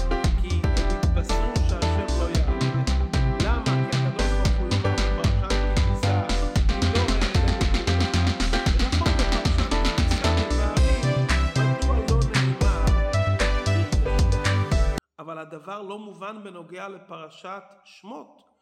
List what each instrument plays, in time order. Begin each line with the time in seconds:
Already playing: sub bass D#1, ambient pad F3 G3 C4 G4
0.11 grand piano C4 F4 G4, synth arpeggio sound F4
0.24 sub bass E1, ambient pad E3 B3 D4, synth arpeggio sound E3, kick, snare, closed hi-hat
0.37 synth arpeggio sound G3
0.50 sub bass E2, synth arpeggio sound D4, closed hi-hat
0.63 sub bass E2, grand piano D4 E4 G4, synth arpeggio sound E4, kick
0.77 sub bass E1, synth arpeggio sound D4, snare, closed hi-hat
0.90 synth arpeggio sound G3, closed hi-hat
1.03 sub bass E2, synth arpeggio sound E3, kick, closed hi-hat
1.16 synth arpeggio sound G3
1.29 sub bass E1, grand piano D4 E4 A4, synth arpeggio sound D4, snare, closed hi-hat
1.43 synth arpeggio sound E4
1.56 sub bass E2, kick, closed hi-hat
1.69 synth arpeggio sound G3, closed hi-hat
1.82 sub bass E2, synth arpeggio sound E3, grand piano D4 E4 A4, snare, closed hi-hat
1.95 synth arpeggio sound G3
2.08 sub bass B1, synth arpeggio sound D4, open hi-hat
2.22 synth arpeggio sound E4
2.35 sub bass C2, synth arpeggio sound E3, ambient pad G3 C4, kick, snare, closed hi-hat
2.48 synth arpeggio sound G3, grand piano C4 E4 G4
2.61 sub bass C3, synth arpeggio sound C4, snare, closed hi-hat
2.74 sub bass C3, synth arpeggio sound E4
2.87 sub bass C2, synth arpeggio sound C4, snare, closed hi-hat
3.00 synth arpeggio sound G3
3.13 sub bass C3, synth arpeggio sound E3, grand piano C4 E4 G4, kick, snare, closed hi-hat
3.27 synth arpeggio sound G3
3.40 sub bass C2, synth arpeggio sound C4, kick, snare, closed hi-hat
3.53 synth arpeggio sound E4
3.66 sub bass C3, grand piano C4 E4 G4, snare, closed hi-hat
3.79 synth arpeggio sound G3
3.92 sub bass C3, synth arpeggio sound E3, snare, closed hi-hat
4.06 synth arpeggio sound G3
4.18 sub bass G1, ambient pad D3 B3, grand piano B3 D4 G4, synth arpeggio sound B3, snare, open hi-hat
4.32 synth arpeggio sound D4
4.45 synth arpeggio sound D3, kick, snare, closed hi-hat
4.58 synth arpeggio sound G3
4.71 sub bass G2, synth arpeggio sound B3, snare, closed hi-hat
4.84 sub bass G2, grand piano B3 D4 G4, synth arpeggio sound D4
4.98 sub bass G1, synth arpeggio sound B3, snare, closed hi-hat
5.11 synth arpeggio sound G3
5.24 sub bass G2, synth arpeggio sound D3, kick, snare, closed hi-hat
5.37 synth arpeggio sound G3
5.50 sub bass G1, grand piano B3 D4 G4, synth arpeggio sound B3, snare, closed hi-hat
5.63 synth arpeggio sound D4
5.77 sub bass G2, grand piano B5, kick, snare, closed hi-hat
5.90 synth arpeggio sound G3
6.03 sub bass G2, synth arpeggio sound D3, grand piano B3 D4 F4 G5, snare, closed hi-hat
6.16 synth arpeggio sound G3
6.29 sub bass E1, synth arpeggio sound B3, snare, open hi-hat
6.42 synth arpeggio sound D4
6.56 sub bass F1, synth arpeggio sound F3, ambient pad F3 G3 C4 G4, kick, snare, closed hi-hat
6.69 synth arpeggio sound G3, grand piano C4 F4 G4, snare
6.82 sub bass F2, synth arpeggio sound C4, snare, closed hi-hat
6.95 sub bass F2, synth arpeggio sound F4, snare
7.08 sub bass F1, synth arpeggio sound C4, snare, closed hi-hat
7.21 synth arpeggio sound G3, snare
7.34 sub bass F2, synth arpeggio sound F3, grand piano C4 F4 A4, kick, snare, closed hi-hat
7.48 synth arpeggio sound G3, snare
7.61 sub bass F1, synth arpeggio sound C4, kick, snare, closed hi-hat
7.74 synth arpeggio sound F4, snare
7.87 sub bass F2, grand piano C4 F4 G4, snare, closed hi-hat
8.00 synth arpeggio sound G3, snare
8.14 sub bass F2, synth arpeggio sound F3, snare, closed hi-hat
8.27 synth arpeggio sound G3, snare
8.40 sub bass D#1, synth arpeggio sound C4, snare, open hi-hat
8.53 grand piano C4 F4 G4, synth arpeggio sound F4, snare
8.66 sub bass E1, ambient pad E3 B3 D4 G4, synth arpeggio sound E3, kick, snare, closed hi-hat
8.79 synth arpeggio sound G3, snare
8.92 sub bass E2, synth arpeggio sound D4, snare, closed hi-hat
9.05 sub bass E2, grand piano D4 E4 G4, synth arpeggio sound E4, kick, snare
9.19 sub bass E1, synth arpeggio sound D4, snare, closed hi-hat
9.32 synth arpeggio sound G3, snare, closed hi-hat
9.45 sub bass E2, synth arpeggio sound E3, grand piano D6, kick, snare, closed hi-hat
9.58 synth arpeggio sound G3, snare
9.71 sub bass E1, grand piano D4 E4 A4 B5, synth arpeggio sound D4, snare, closed hi-hat
9.85 synth arpeggio sound E4, snare
9.98 sub bass E2, grand piano G5, kick, snare, closed hi-hat
10.11 synth arpeggio sound G3, snare, closed hi-hat
10.24 sub bass E2, synth arpeggio sound E3, grand piano D4 E4 A4 E5, snare, closed hi-hat
10.37 synth arpeggio sound G3, snare
10.50 sub bass B1, synth arpeggio sound D4, grand piano E5, open hi-hat
10.64 synth arpeggio sound E4
10.76 sub bass C2, ambient pad E3 G3 C4 G4, grand piano C4 E4 G4 C5, supersaw synth C5, kick, closed hi-hat, crash
11.03 sub bass C3, supersaw synth D5, closed hi-hat
11.16 sub bass C3
11.29 sub bass C2, supersaw synth E5, snare, clap, closed hi-hat
11.55 sub bass C3, grand piano C4 E4 G4 C5, supersaw synth C5, closed hi-hat
11.82 sub bass C2, closed hi-hat
12.08 sub bass C3, kick, closed hi-hat
12.22 closed hi-hat
12.35 sub bass C3, snare, clap, closed hi-hat
12.61 sub bass G1, ambient pad D3 G3 B3 G4, grand piano B3 D4 G4 B4, kick, open hi-hat
12.87 supersaw synth D5, kick, closed hi-hat
13.13 sub bass G2, supersaw synth E5, closed hi-hat
13.27 sub bass G2
13.40 sub bass G1, grand piano B3 D4 G4 B4, supersaw synth D5, snare, clap, closed hi-hat
13.66 sub bass G2, supersaw synth E5, closed hi-hat
13.92 sub bass G1, kick, closed hi-hat
14.05 grand piano B3 D4 G4 B4
14.19 sub bass G2, kick, closed hi-hat
14.32 grand piano B3 D4 G4 B4, closed hi-hat
14.45 sub bass G2, supersaw synth D5, snare, clap, closed hi-hat
14.71 sub bass E1, grand piano B3 D4 G4 A4, supersaw synth E5, kick, open hi-hat